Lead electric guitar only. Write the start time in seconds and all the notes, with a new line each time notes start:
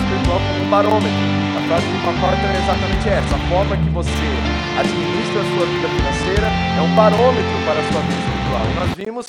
Already playing: C4 C5
0.25 D4 D5
1.01 D4 D5
1.79 F4 F5
2.17 G4 G5
4.45 F4 F5
6.00 A4 A5
6.39 G4 G5
7.15 A4 A5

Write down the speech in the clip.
espiritual como um barômetro. A frase do MacArthur é exatamente essa: a forma que você administra a sua vida financeira é um barômetro para a sua vida espiritual. E nós vimos